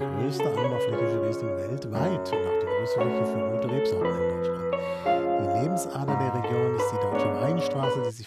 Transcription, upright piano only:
0.00 1.91 C#3 medium
0.91 1.92 G#3 soft
0.91 1.92 C#4 soft
0.91 1.92 F4 soft
1.95 3.99 F#2 medium
2.98 3.99 A3 soft
2.98 3.99 C#4 soft
2.98 3.99 F#4 soft
4.01 6.04 F2 medium
5.05 6.05 G#3 soft
5.05 6.05 C#4 soft
5.05 6.06 F4 soft
6.08 8.11 G#2 medium
7.11 8.11 G#3 soft
7.11 8.11 B3 soft
7.11 8.11 D4 soft

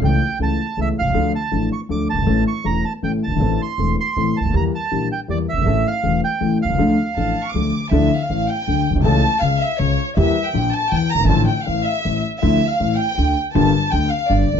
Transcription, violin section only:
7.16 7.43 A5 medium
7.45 7.54 C#6 medium
7.53 7.92 D6 medium
7.92 8.19 E5 medium
8.21 8.49 F5 medium
8.48 8.86 G5 medium
9.04 9.40 A5 medium
9.43 9.61 F5 medium
9.60 9.79 E5 medium
9.79 10.08 C#5 medium
10.17 10.43 E5 medium
10.45 10.73 G5 medium
10.73 10.92 A5 medium
10.91 11.10 G5 medium
11.09 11.29 A#5 medium
11.27 11.45 A5 loud
11.47 11.65 G5 medium
11.64 11.84 F5 medium
11.84 12.22 E5 medium
12.41 12.68 E5 medium
12.70 12.98 F5 medium
12.98 13.36 G5 loud
13.54 13.89 A5 medium
13.91 14.10 G5 medium
14.10 14.29 F5 medium
14.29 14.57 D5 medium

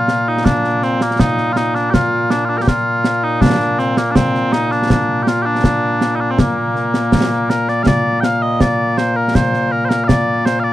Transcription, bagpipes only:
0.00 10.73 A#2 medium
0.00 1.02 A#3 medium
0.00 0.28 F4 loud
0.28 0.45 D#4 medium
0.45 0.83 D4 loud
0.83 1.02 C4 medium
1.02 1.20 A#3 medium
1.20 1.52 D#4 loud
1.52 1.57 F4 medium
1.57 1.75 D#4 medium
1.75 1.90 D4 medium
1.90 2.31 F4 loud
1.90 1.94 G4 loud
2.31 2.45 D4 medium
2.45 2.49 F4 medium
2.49 2.58 D4 medium
2.58 2.68 G4 medium
2.58 2.62 A#4 medium
2.68 3.24 F4 loud
3.24 3.41 D#4 medium
3.41 3.79 D4 loud
3.79 3.97 C4 medium
3.97 4.11 A#3 medium
4.11 4.15 D4 medium
4.15 4.53 C4 medium
4.53 4.72 D#4 loud
4.72 5.23 D4 medium
5.23 5.28 G4 medium
5.28 5.42 F4 medium
5.42 6.16 D4 loud
5.42 5.46 G4 loud
6.16 6.20 D#4 medium
6.20 6.31 D4 medium
6.31 6.39 C4 medium
6.39 7.50 A#3 medium
7.50 7.69 A#4 medium
7.69 7.83 D5 medium
7.83 7.87 F5 medium
7.87 8.20 D5 medium
8.20 8.42 F5 medium
8.20 8.24 G5 medium
8.42 8.61 D#5 medium
8.61 8.98 D5 medium
8.98 9.16 C5 medium
9.16 9.35 A#4 medium
9.35 9.72 C5 medium
9.72 9.85 A#4 medium
9.85 9.89 C5 medium
9.89 10.04 A#4 medium
10.04 10.46 D5 medium
10.04 10.08 F5 medium
10.46 10.60 C5 medium
10.60 10.64 F5 medium
10.64 10.73 D5 medium

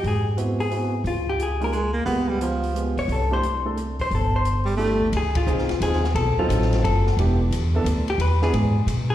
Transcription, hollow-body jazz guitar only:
0.08 0.27 G#4 medium
0.60 1.03 G#4 medium
1.07 1.28 F4 medium
1.29 1.40 G4 medium
1.43 1.62 G#4 medium
1.64 1.71 A#4 medium
2.99 3.10 C#5 medium
3.12 3.32 A4 medium
3.33 3.64 C5 medium
4.01 4.12 C5 medium
4.15 4.34 A4 soft
4.36 4.66 C5 medium
5.17 5.36 G#4 medium
5.37 5.79 F4 medium
5.83 6.13 G#4 medium
6.16 6.37 A4 medium
6.39 6.81 F4 medium
6.84 7.15 A4 medium
8.10 8.20 G4 medium
8.21 8.41 B4 medium
8.43 8.85 G#4 medium
9.10 9.14 G#4 medium

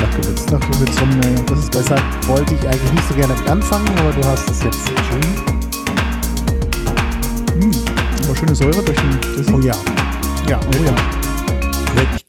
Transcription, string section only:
0.00 9.44 C#3 medium
0.00 9.43 G#3 medium
0.00 1.43 A#3 medium
1.48 5.44 D#4 medium
1.48 5.44 F4 medium
5.47 9.44 A#3 medium
9.48 12.18 C#3 medium
9.48 12.18 G#3 medium
9.48 11.46 D#4 medium
9.48 12.18 F4 medium
11.48 12.18 C#4 medium

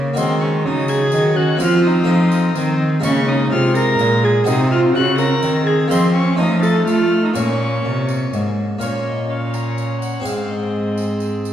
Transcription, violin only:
0.17 0.42 C6 loud
0.41 0.64 C#6 medium
0.65 0.91 D#6 loud
0.89 1.38 G#6 loud
1.36 1.60 F#6 loud
1.62 1.84 F6 loud
1.84 2.78 D#6 loud
3.04 3.30 C#6 loud
3.28 3.52 D#6 loud
3.52 3.75 F6 loud
3.76 4.26 A#6 loud
4.24 4.46 G#6 loud
4.46 4.70 D#6 loud
4.72 4.80 F6 loud
4.94 5.17 F#6 loud
5.18 5.68 A#6 loud
5.67 5.90 G#6 loud
5.91 6.14 C6 loud
6.15 6.38 C#6 medium
6.39 6.61 D#6 loud
6.62 6.86 A6 loud
6.87 7.27 F6 loud
7.26 7.36 D#6 medium
7.37 8.32 C#6 loud
8.82 8.90 C#5 medium
9.07 9.31 D#5 medium
9.29 9.56 F5 medium
9.54 10.00 A#5 medium
10.01 10.27 F#5 medium
10.25 10.51 F5 medium
10.49 11.45 D#5 medium

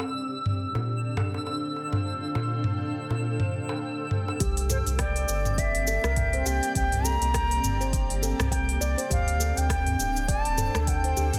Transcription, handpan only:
4.40 4.56 G4 medium
4.70 4.86 A4 medium
4.99 5.57 G5 medium
5.58 5.68 D5 medium
5.88 6.04 A4 medium
6.04 6.16 A#4 loud
6.17 6.32 G5 medium
6.34 6.46 C5 medium
6.46 6.62 G4 medium
7.05 7.21 A4 medium
7.34 7.79 G5 medium
7.81 7.93 C5 medium
8.22 8.39 A4 medium
8.52 8.68 G5 loud
8.81 8.97 D5 loud
8.98 9.10 C5 medium
9.10 9.27 G4 medium
9.40 9.56 A4 medium
9.69 10.27 G5 medium
10.28 10.38 D5 medium
10.58 10.74 A4 medium
10.75 10.87 A4 loud
10.88 11.03 G5 medium
11.05 11.16 C5 medium
11.17 11.33 G4 medium

